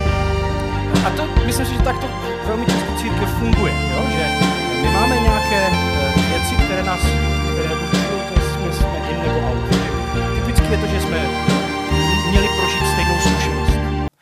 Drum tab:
SD |----o-------o---|----o-------o---|----o-------o---|----o-------o---|
FT |o-----o----o-o-o|o-----o----o-o-o|o-----o----o-o-o|o-----o----o-o--|
BD |------o-o-------|o-------o-----o-|------o-o-------|o-------o-----o-|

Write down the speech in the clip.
Eh, a to, myslím si, že takto velmi často církev funguje, jo? že eh, my máme nějaké věci, které nás, které určují to, jestli jsme, jsme in nebo out. Takže typicky je to, že jsme měli prožít stejnou zkušenost